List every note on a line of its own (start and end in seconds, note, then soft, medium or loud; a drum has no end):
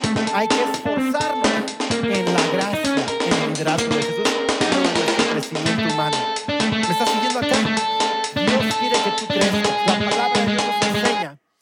0.04 0.10 A3 medium
0.04 kick loud
0.04 closed hi-hat medium
0.16 0.26 A3 medium
0.16 snare soft
0.27 0.73 A4 medium
0.27 closed hi-hat medium
0.50 snare loud
0.50 closed hi-hat medium
0.74 kick medium
0.74 closed hi-hat medium
0.86 0.96 D4 medium
0.97 1.08 C4 medium
1.21 1.43 A4 medium
1.21 closed hi-hat medium
1.44 1.56 A3 medium
1.44 snare loud
1.44 closed hi-hat medium
1.57 kick medium
1.68 closed hi-hat medium
1.80 snare soft
1.91 1.97 A#3 medium
1.91 kick loud
1.91 closed hi-hat medium
2.03 2.13 A#3 medium
2.14 2.60 A#4 medium
2.14 kick medium
2.14 closed hi-hat medium
2.27 snare soft
2.38 snare loud
2.38 closed hi-hat medium
2.61 kick medium
2.61 closed hi-hat medium
2.74 2.83 D#4 loud
2.84 2.95 C#4 medium
2.84 closed hi-hat medium
2.97 snare soft
3.08 3.31 A#4 medium
3.08 closed hi-hat medium
3.20 snare medium
3.31 3.44 A#3 medium
3.31 snare loud
3.31 closed hi-hat medium
3.55 closed hi-hat medium
3.67 snare soft
3.78 3.85 A#3 medium
3.78 kick loud
3.78 closed hi-hat medium
3.91 4.01 A#3 medium
3.91 snare soft
4.02 4.48 A#4 medium
4.02 closed hi-hat medium
4.25 snare loud
4.25 closed hi-hat medium
4.49 snare loud
4.49 closed hi-hat medium
4.61 4.71 D#4 loud
4.61 snare loud
4.61 closed hi-hat medium
4.72 4.83 C#4 medium
4.72 snare loud
4.72 closed hi-hat medium
4.85 snare loud
4.85 closed hi-hat medium
4.95 5.18 A#4 medium
4.95 snare loud
4.95 closed hi-hat medium
5.08 snare loud
5.08 closed hi-hat medium
5.19 5.31 A#3 medium
5.19 snare loud
5.19 closed hi-hat medium
5.32 kick loud
5.43 closed hi-hat medium
5.55 snare soft
5.66 5.72 A3 medium
5.66 snare soft
5.66 closed hi-hat medium
5.78 5.88 A3 medium
5.89 6.35 A4 medium
5.89 closed hi-hat medium
6.13 snare soft
6.13 closed hi-hat medium
6.36 closed hi-hat medium
6.49 6.58 D4 medium
6.60 6.66 A3 medium
6.60 snare soft
6.60 closed hi-hat medium
6.72 6.82 A3 medium
6.83 7.29 A4 medium
6.83 closed hi-hat medium
7.07 snare medium
7.07 closed hi-hat medium
7.30 closed hi-hat medium
7.42 7.52 D4 medium
7.53 7.60 A3 medium
7.53 snare medium
7.53 closed hi-hat medium
7.66 7.76 A3 medium
7.77 8.23 A4 medium
7.77 closed hi-hat medium
8.00 snare medium
8.00 closed hi-hat medium
8.24 closed hi-hat medium
8.37 8.46 D4 medium
8.48 8.54 A3 medium
8.48 snare medium
8.60 8.70 A3 medium
8.71 9.17 A4 medium
8.71 closed hi-hat medium
8.94 snare medium
8.94 closed hi-hat medium
9.18 closed hi-hat medium
9.30 9.40 D4 loud
9.41 9.48 G#3 medium
9.41 snare medium
9.41 closed hi-hat medium
9.54 9.63 G#3 medium
9.64 9.87 G#4 medium
9.64 snare medium
9.64 closed hi-hat medium
9.88 9.95 G#3 medium
9.88 snare medium
9.88 closed hi-hat medium
10.01 10.10 G#3 medium
10.11 10.33 G#4 medium
10.11 snare medium
10.11 closed hi-hat medium
10.35 10.42 G#3 medium
10.35 snare medium
10.35 closed hi-hat medium
10.47 10.57 G#3 medium
10.58 10.80 G#4 medium
10.58 snare medium
10.58 closed hi-hat medium
10.82 10.89 G#3 medium
10.82 snare medium
10.82 closed hi-hat medium
10.94 11.04 G#3 medium
11.05 11.23 G#4 medium
11.05 snare medium
11.05 closed hi-hat medium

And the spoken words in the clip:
Hay que esforzarnos en la gracia, en el liderazgo de Jesús, no en nuestro crecimiento humano. ¿Me estás siguiendo acá? Dios quiere que tú crezcas. La palabra de Dios nos enseña